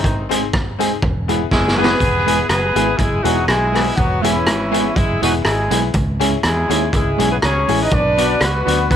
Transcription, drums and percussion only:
0.04 kick loud
0.04 hi-hat pedal medium
0.31 closed hi-hat loud
0.53 kick loud
0.53 cross-stick loud
0.80 closed hi-hat medium
1.02 kick loud
1.29 closed hi-hat medium
1.51 kick loud
1.51 snare medium
1.68 snare medium
1.84 snare loud
2.00 kick loud
2.00 closed hi-hat medium
2.28 closed hi-hat medium
2.49 cross-stick loud
2.49 closed hi-hat medium
2.76 closed hi-hat medium
2.99 kick loud
2.99 closed hi-hat medium
3.25 closed hi-hat medium
3.48 cross-stick loud
3.48 closed hi-hat medium
3.75 cross-stick medium
3.75 open hi-hat medium
3.98 kick loud
3.98 closed hi-hat medium
4.24 closed hi-hat loud
4.47 cross-stick loud
4.47 closed hi-hat medium
4.74 closed hi-hat medium
4.96 kick loud
4.96 closed hi-hat medium
5.23 closed hi-hat medium
5.45 cross-stick loud
5.45 closed hi-hat medium
5.71 closed hi-hat medium
5.93 kick loud
5.93 closed hi-hat medium
6.21 closed hi-hat loud
6.43 cross-stick loud
6.43 closed hi-hat medium
6.70 closed hi-hat medium
6.93 kick loud
6.93 closed hi-hat medium
7.20 closed hi-hat medium
7.42 cross-stick loud
7.42 closed hi-hat medium
7.68 open hi-hat medium
7.91 kick loud
7.91 closed hi-hat medium
8.18 closed hi-hat medium
8.41 cross-stick loud
8.41 closed hi-hat medium
8.68 closed hi-hat medium
8.91 kick loud
8.91 closed hi-hat medium

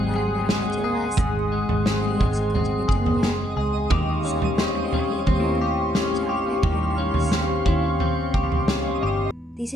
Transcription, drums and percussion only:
0.49 snare loud
1.17 kick loud
1.17 floor tom loud
1.69 floor tom medium
1.86 snare medium
2.21 kick medium
2.21 floor tom medium
2.55 floor tom medium
2.89 kick medium
3.06 floor tom medium
3.23 snare medium
3.90 kick loud
3.90 floor tom medium
4.42 floor tom medium
4.58 snare medium
4.93 floor tom medium
5.26 kick medium
5.26 floor tom medium
5.95 snare loud
6.63 kick loud
6.63 floor tom medium
7.14 floor tom medium
7.32 snare loud
7.65 kick medium
7.65 floor tom medium
8.00 floor tom medium
8.34 kick medium
8.52 floor tom medium
8.68 snare loud

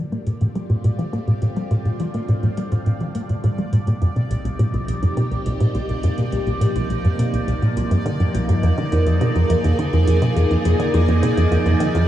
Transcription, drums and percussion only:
0.12 closed hi-hat soft
0.27 closed hi-hat medium
0.41 closed hi-hat soft
0.55 closed hi-hat soft
0.70 closed hi-hat soft
0.70 low bongo soft
0.84 closed hi-hat medium
0.99 closed hi-hat soft
1.13 closed hi-hat soft
1.28 closed hi-hat soft
1.42 closed hi-hat medium
1.56 closed hi-hat soft
1.71 closed hi-hat soft
1.71 low bongo soft
1.85 closed hi-hat soft
2.00 closed hi-hat medium
2.14 closed hi-hat soft
2.29 closed hi-hat soft
2.43 closed hi-hat soft
2.57 closed hi-hat medium
2.72 closed hi-hat soft
2.72 low bongo soft
2.86 closed hi-hat soft
3.00 closed hi-hat soft
3.15 closed hi-hat medium
3.29 closed hi-hat soft
3.44 closed hi-hat soft
3.58 closed hi-hat soft
3.73 closed hi-hat medium
3.73 low bongo soft
3.87 closed hi-hat soft
4.02 closed hi-hat soft
4.16 closed hi-hat soft
4.31 closed hi-hat medium
4.45 closed hi-hat medium
4.59 closed hi-hat soft
4.74 closed hi-hat soft
4.74 low bongo soft
4.88 closed hi-hat medium
5.03 closed hi-hat medium
5.17 closed hi-hat soft
5.31 closed hi-hat soft
5.46 closed hi-hat medium
5.60 closed hi-hat soft
5.75 closed hi-hat medium
5.75 low bongo soft
5.89 closed hi-hat soft
6.03 closed hi-hat medium
6.18 closed hi-hat medium
6.32 closed hi-hat soft
6.47 closed hi-hat soft
6.61 closed hi-hat medium
6.76 closed hi-hat medium
6.76 low bongo soft
6.90 closed hi-hat soft
7.05 closed hi-hat soft
7.19 closed hi-hat medium
7.34 closed hi-hat medium
7.48 closed hi-hat soft
7.62 closed hi-hat soft
7.77 closed hi-hat medium
7.77 low bongo soft
7.91 closed hi-hat soft
8.06 closed hi-hat soft
8.20 closed hi-hat soft
8.35 closed hi-hat medium
8.49 closed hi-hat soft
8.63 closed hi-hat soft
8.78 closed hi-hat soft
8.92 closed hi-hat medium
8.92 low bongo soft
9.07 closed hi-hat soft
9.21 closed hi-hat soft
9.36 closed hi-hat soft
9.50 closed hi-hat medium
9.64 closed hi-hat soft
9.79 closed hi-hat soft
9.93 closed hi-hat soft
9.93 low bongo soft
10.07 closed hi-hat medium
10.22 closed hi-hat soft
10.37 closed hi-hat soft
10.51 closed hi-hat soft
10.65 closed hi-hat medium
10.80 closed hi-hat soft
10.94 closed hi-hat soft
10.94 low bongo soft
11.08 closed hi-hat soft
11.23 closed hi-hat medium
11.37 closed hi-hat soft
11.52 closed hi-hat soft
11.66 closed hi-hat soft
11.80 closed hi-hat medium
11.95 closed hi-hat soft
11.95 low bongo soft

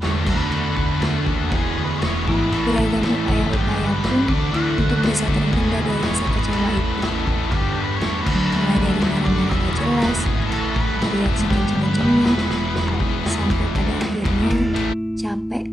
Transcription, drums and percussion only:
0.02 snare loud
0.02 crash medium
0.26 kick loud
0.26 crash medium
0.52 crash medium
0.77 kick medium
1.02 snare loud
1.02 crash medium
1.27 kick medium
1.51 kick loud
1.51 crash medium
2.02 snare loud
2.02 crash medium
2.28 kick medium
2.52 crash medium
2.78 kick medium
3.03 snare loud
3.03 crash medium
3.28 kick medium
3.53 kick loud
3.53 crash medium
4.04 snare loud
4.04 crash medium
4.28 kick loud
4.54 crash medium
4.78 kick medium
5.03 snare loud
5.03 crash medium
5.28 kick medium
5.53 kick loud
5.53 crash medium
6.02 snare loud
6.02 crash medium
6.27 kick medium
6.53 crash medium
6.77 kick medium
7.02 snare loud
7.02 crash medium
7.27 kick medium
7.52 kick loud
7.52 crash soft
8.01 snare loud
8.01 crash medium
8.27 kick loud
8.27 crash loud
8.52 crash medium
8.76 kick medium
9.01 snare loud
9.01 crash medium
9.27 kick medium
9.52 kick loud
9.52 crash medium
10.02 snare loud
10.02 crash medium
10.26 kick loud
10.52 crash medium
10.76 kick medium
11.02 snare loud
11.02 crash medium
11.26 kick medium
11.50 kick loud
11.50 snare medium
11.75 high tom medium
11.88 high tom medium
12.00 mid tom medium
12.26 snare medium
12.38 snare medium
12.50 snare medium
12.76 snare medium
12.88 mid tom medium
13.00 kick medium
13.26 snare loud
13.38 floor tom medium
13.50 kick loud
13.50 ride medium
13.75 kick loud
13.75 ride medium
14.01 snare loud
14.01 ride medium
14.25 kick loud
14.25 ride medium
14.51 kick medium
14.51 ride loud
14.76 ride medium

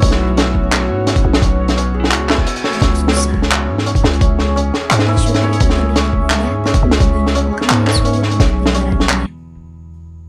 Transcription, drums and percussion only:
0.02 kick loud
0.02 closed hi-hat medium
0.05 closed hi-hat soft
0.08 snare medium
0.08 closed hi-hat soft
0.37 snare medium
0.37 closed hi-hat medium
0.55 kick medium
0.72 clap loud
0.72 snare medium
0.72 closed hi-hat medium
1.07 snare soft
1.07 closed hi-hat medium
1.16 kick loud
1.16 closed hi-hat medium
1.33 snare medium
1.33 closed hi-hat soft
1.42 kick loud
1.42 closed hi-hat medium
1.68 snare soft
1.68 closed hi-hat medium
1.78 closed hi-hat medium
2.04 snare medium
2.11 clap loud
2.11 closed hi-hat medium
2.29 clap medium
2.29 snare medium
2.38 kick medium
2.47 closed hi-hat medium
2.56 closed hi-hat medium
2.64 snare medium
2.73 closed hi-hat medium
2.82 kick loud
2.82 snare medium
2.82 closed hi-hat medium
3.08 snare medium
3.16 closed hi-hat medium
3.34 kick medium
3.42 snare medium
3.51 clap loud
3.51 closed hi-hat medium
3.78 snare soft
3.86 closed hi-hat medium
3.95 kick loud
3.95 closed hi-hat medium
4.04 snare medium
4.13 closed hi-hat soft
4.21 kick loud
4.21 closed hi-hat medium
4.39 snare medium
4.57 closed hi-hat medium
4.74 snare medium
4.91 clap loud
4.91 closed hi-hat loud
4.99 snare medium
5.17 kick medium
5.26 closed hi-hat medium
5.34 snare medium
5.34 closed hi-hat medium
5.53 closed hi-hat medium
5.60 kick loud
5.60 closed hi-hat medium
5.70 snare medium
5.96 snare medium
5.96 closed hi-hat medium
6.13 kick medium
6.30 clap loud
6.30 snare medium
6.30 closed hi-hat medium
6.66 snare medium
6.66 closed hi-hat medium
6.74 kick loud
6.74 closed hi-hat medium
6.91 snare medium
6.91 closed hi-hat soft
7.00 kick loud
7.00 closed hi-hat medium
7.27 snare soft
7.35 closed hi-hat medium
7.61 snare soft
7.70 clap loud
7.70 closed hi-hat medium
7.87 clap medium
7.87 snare medium
7.96 kick medium
8.05 closed hi-hat medium
8.13 closed hi-hat medium
8.23 snare soft
8.31 closed hi-hat medium
8.40 kick loud
8.40 snare soft
8.40 closed hi-hat medium
8.66 snare medium
8.74 closed hi-hat medium
8.92 kick medium
9.00 snare medium
9.09 clap loud
9.09 closed hi-hat medium

